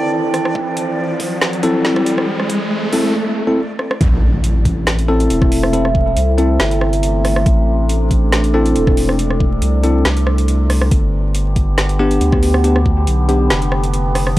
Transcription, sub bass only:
4.01 5.29 A1 loud
5.30 6.15 E1 loud
6.17 6.58 C2 loud
6.60 7.44 G1 medium
7.46 8.74 A1 medium
8.76 9.60 E1 loud
9.62 10.03 C2 loud
10.05 10.90 C2 loud
10.91 12.19 G1 loud
12.21 13.06 D2 loud
13.07 13.49 B1 loud
13.51 14.35 F1 loud

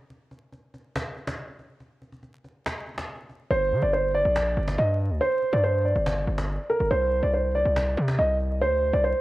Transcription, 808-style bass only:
3.51 3.73 G1 loud
3.72 3.82 D3 loud
3.83 4.23 G1 loud
4.25 4.56 A#1 loud
4.57 4.77 G1 loud
4.78 5.12 G2 loud
5.10 5.20 D2 loud
5.53 5.94 G2 loud
5.95 6.26 G1 loud
6.27 6.58 G1 loud
6.80 6.90 G1 loud
6.91 7.22 C2 loud
7.23 7.64 C2 loud
7.65 7.96 C2 loud
7.97 8.18 C3 loud
8.19 8.63 C2 loud
8.61 8.92 D2 loud
8.93 9.14 C2 loud

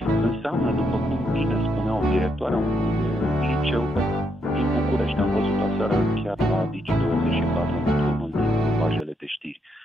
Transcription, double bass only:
0.06 0.27 A1 medium
0.55 1.24 E1 medium
1.28 1.98 A1 medium
2.01 2.22 D2 medium
2.49 3.19 A1 medium
3.23 3.93 D2 medium
3.96 4.17 G1 medium
4.45 5.14 D2 medium
5.18 5.87 G1 medium
5.91 6.11 A1 medium
6.39 6.60 A1 medium
6.88 7.09 A1 medium
7.12 7.82 E1 medium
7.85 8.06 D2 medium
8.34 9.00 A1 loud

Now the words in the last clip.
Înseamnă, după cum bine spunea o directoare a unui uh, liceu pe, din București, am văzut o seară chiar la Digi24 într-unul din grupajele de știri.